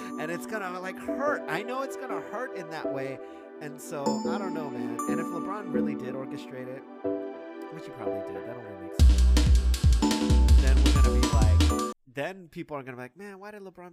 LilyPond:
<<
  \new Staff \with { instrumentName = "Synth bell" } { \time 4/4 \key b \minor \tempo 4 = 161 r1 | r1 | r2 r8. a''8 r8. | r4 r16 d'''8. r2 |
r1 | r1 | r2 r8. a''8 r8. | r4 r16 d'''8. b''16 b''16 r8. d'''16 d'''16 r16 | }
  \new Staff \with { instrumentName = "Ambient pad" } { \time 4/4 \key b \minor <e' g' b' d'' g''>1~ | <e' g' b' d'' g''>1 | <b d' fis' a' d''>1~ | <b d' fis' a' d''>1 |
<e' g' b' d'' g''>1~ | <e' g' b' d'' g''>1 | r1 | r1 | }
  \new Staff \with { instrumentName = "Synth stab" } { \time 4/4 \key b \minor r2 r8. <d' g' b' e''>16 r16 <d' g' b' e''>16 r8 | r4. <d' g' b' e''>16 r4. r16 <d' g' b' e''>16 r16 | r2 r8. <a d' fis' b'>16 r16 <a d' fis' b'>16 r8 | r4. <a d' fis' b'>16 r4. <a d' fis' b'>16 r8 |
r2 r8. <d' g' b' e''>16 r4 | r4. <d' g' b' e''>16 r2 r16 | r2 r8. <a d' fis' b'>16 r16 <a d' fis' b'>16 r8 | r4. <a d' fis' b'>16 r4. <a d' fis' b'>16 r8 | }
  \new Staff \with { instrumentName = "808-style bass" } { \clef bass \time 4/4 \key b \minor r1 | r1 | r1 | r1 |
r1 | r1 | b,,2 r4. b,,8 | b,,2 r8 e,8 d,8 r8 | }
  \new DrumStaff \with { instrumentName = "Drums" } \drummode { \time 4/4 r4 r4 r4 r4 | r4 r4 r4 r4 | r4 r4 r4 r4 | r4 r4 r4 r4 |
r4 r4 r4 r4 | r4 r4 r4 r4 | <bd cymr>16 sn16 cymr8 <cymr sn>16 bd16 cymr8 cymr16 bd16 cymr16 sn16 <cymr sn>16 sn16 <cymr sn>8 | <bd cymr>16 sn16 cymr16 sn16 <cymr sn>16 bd16 cymr8 <cymr sn>16 bd16 cymr8 <cymr sn>8 cymr8 | }
>>